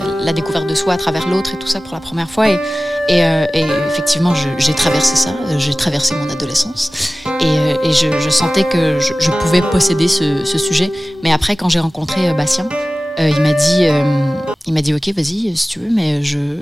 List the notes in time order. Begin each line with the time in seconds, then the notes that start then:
Already playing: G3 C4 D4
0.00 G4
1.19 C4
2.45 D4 D5
3.62 F4
3.68 D4 C#5
3.79 D5
4.26 C5
4.30 C4
4.63 F5 G5
4.68 D5
4.74 G#4 C5
4.80 F4 G4
4.84 D4 C5
4.91 C4
6.10 D4
7.25 C4 C5
8.12 D4
8.40 C4 C5
9.25 C4
9.31 G#3
9.55 G#3
9.62 G3 G4
12.08 C4 D5
12.16 C5
12.70 D4 D5
13.31 D4 D5
13.89 C4 C5
14.47 G#3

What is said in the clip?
la découverte de soi à travers l'autre et tout ça pour la première fois. Et, euh, effectivement j'ai traversé ça, j'ai traversé mon adolescence et, je, sentais que je, pouvais posséder ce, sujet. Mais après quand j'ai rencontré Bastien, il m'a dit, il m'a dit ok vas-y si tu veux, mais je,